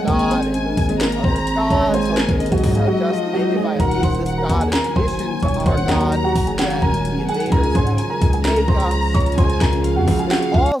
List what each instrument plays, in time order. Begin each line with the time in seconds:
0.03 tine electric piano G#3 G#4
0.08 808-style bass G#1, grand piano A#3 A#4, tine electric piano C5, violin section G#5, kick, closed hi-hat
0.12 tine electric piano D#5
0.19 closed hi-hat
0.31 grand piano C4 C5, closed hi-hat
0.43 closed hi-hat
0.54 violin section G#5, closed hi-hat
0.66 grand piano A#3 A#4
0.77 808-style bass G#1, kick, closed hi-hat
0.89 grand piano G#3 G#4, closed hi-hat
1.01 grand piano A#3 A#4, violin section A#5, snare, clap, closed hi-hat
1.12 closed hi-hat
1.24 808-style bass G#1, grand piano C4 C5, kick
1.36 closed hi-hat
1.47 closed hi-hat
1.71 808-style bass G#1, grand piano C#4 C#5, kick, closed hi-hat
1.89 tine electric piano G#3 G#4
1.94 grand piano C4 C5, tine electric piano C5, violin section G#5, closed hi-hat, swell
1.98 tine electric piano D#5
2.05 closed hi-hat
2.17 grand piano A#3 A#4, snare, clap, closed hi-hat
2.29 808-style bass G#1, kick, closed hi-hat
2.40 violin section D#5, closed hi-hat
2.46 closed hi-hat
2.52 808-style bass G#1, grand piano F#3 F#4, kick, closed hi-hat
2.58 closed hi-hat
2.63 808-style bass G#2, kick, open hi-hat
2.75 grand piano G#3 G#4, closed hi-hat
2.87 grand piano F#3 F#4
3.10 grand piano F3 F4
3.33 grand piano F#3 F#4
3.54 tine electric piano G#3 G#4 C5, grand piano G#3 G#4
3.59 tine electric piano D#5
3.75 tine electric piano D#3 D#4
3.80 808-style bass D#1, ambient pad D#3 F#3 A#3 F#4, tine electric piano F#4, grand piano A#4 A#5, violin section F#5, kick, closed hi-hat
3.84 tine electric piano A#4
3.91 closed hi-hat
4.03 808-style bass D#1, grand piano C5 C6, kick, closed hi-hat
4.15 closed hi-hat
4.26 violin section F#5, closed hi-hat
4.38 grand piano A#4 A#5
4.49 808-style bass D#2, kick, closed hi-hat
4.61 grand piano G#4 G#5, closed hi-hat
4.73 grand piano A#4 A#5, violin section G#5, snare, clap, closed hi-hat
4.84 closed hi-hat
4.96 808-style bass F#1, grand piano C5 C6, kick
5.08 closed hi-hat
5.19 closed hi-hat
5.43 808-style bass D#1, grand piano C#5 C#6, kick, closed hi-hat
5.48 closed hi-hat
5.54 closed hi-hat
5.60 tine electric piano D#3, closed hi-hat
5.64 808-style bass D#1, ambient pad G#3, tine electric piano D#4 F#4, grand piano C5 C6, violin section F#5, kick, closed hi-hat
5.70 tine electric piano C#5
5.78 closed hi-hat
5.89 808-style bass D#2, grand piano A#4 A#5, kick, snare, clap, closed hi-hat
6.01 closed hi-hat
6.12 violin section A#5, closed hi-hat
6.24 grand piano F#4 F#5
6.36 808-style bass F#1, kick, open hi-hat
6.47 grand piano G#4 G#5, closed hi-hat
6.59 grand piano F#4 F#5, violin section G#5, snare, clap, closed hi-hat
6.70 closed hi-hat
6.82 808-style bass D#1, grand piano A#4 A#5, kick
6.94 closed hi-hat
7.05 closed hi-hat
7.17 808-style bass F#1
7.29 grand piano G#4 G#5, violin section F#5, closed hi-hat
7.34 closed hi-hat
7.40 closed hi-hat
7.46 tine electric piano C#3, closed hi-hat
7.50 808-style bass C#2, ambient pad C#3 F3 F4, tine electric piano C#4 F4, grand piano A#4 A#5, violin section G#5, kick, closed hi-hat
7.56 tine electric piano G#4
7.64 closed hi-hat
7.75 808-style bass G#2, grand piano C5 C6, kick, closed hi-hat
7.87 closed hi-hat
7.98 violin section G#5, closed hi-hat
8.10 grand piano A#4 A#5
8.22 808-style bass C#2, kick, closed hi-hat
8.33 grand piano G#4 G#5, closed hi-hat
8.45 grand piano A#4 A#5, violin section A#5, snare, clap, closed hi-hat
8.56 closed hi-hat
8.68 808-style bass C#2, grand piano C5 C6, kick
8.80 closed hi-hat
8.91 closed hi-hat
9.14 808-style bass C#2, grand piano C#5 C#6, kick, closed hi-hat
9.20 closed hi-hat
9.26 closed hi-hat
9.32 tine electric piano C#3, closed hi-hat
9.37 808-style bass C#2, ambient pad A#3, tine electric piano C#4 F4, grand piano C5 C6, violin section G#5, kick, closed hi-hat
9.43 tine electric piano G#4
9.50 closed hi-hat
9.61 808-style bass C#2, grand piano A#4 A#5, kick, snare, clap, closed hi-hat
9.73 closed hi-hat
9.84 violin section F5, closed hi-hat
9.96 808-style bass F2, grand piano F#4 F#5
10.08 808-style bass C#3, kick, open hi-hat
10.19 grand piano G#4 G#5, closed hi-hat
10.31 grand piano F#4 F#5, snare, clap, closed hi-hat
10.43 closed hi-hat
10.54 808-style bass C#2, grand piano F4 F5, kick
10.66 closed hi-hat